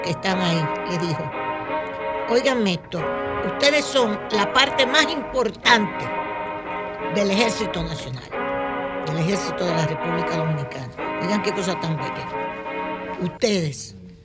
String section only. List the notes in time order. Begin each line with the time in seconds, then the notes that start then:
0.31 F#3 G#3 C4 D#4
1.31 F#3 G#3 C4 D#4
1.64 F#3 A3 C#4 D#4
1.97 F#3 A3 C#4 D#4
2.98 F#3 G#3 B3 C#4
3.97 F#3 G#3 B3 C#4
4.31 E3 G#3 B3 D#4
4.63 E3 G#3 B3 D#4
5.64 F#3 G#3 C4 D#4
6.64 F#3 G#3 C4 D#4
6.98 F#3 A3 C#4 D#4
7.30 F#3 A3 C#4 D#4
8.31 F#3 G#3 B3 C#4
9.31 F#3 G#3 B3 C#4
9.64 E3 G#3 B3 D#4
9.97 E3 G#3 B3 D#4
10.97 F#3 G#3 C4 D#4
11.97 F#3 G#3 C4 D#4
12.31 F#3 A3 C#4 D#4
12.64 F#3 A3 C#4 D#4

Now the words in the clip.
que están ahí, le dijo, oiganme esto, ustedes son la parte más importante del Ejército Nacional, del Ejército de la República Dominicana. Oigan qué cosa tan bella. Ustedes,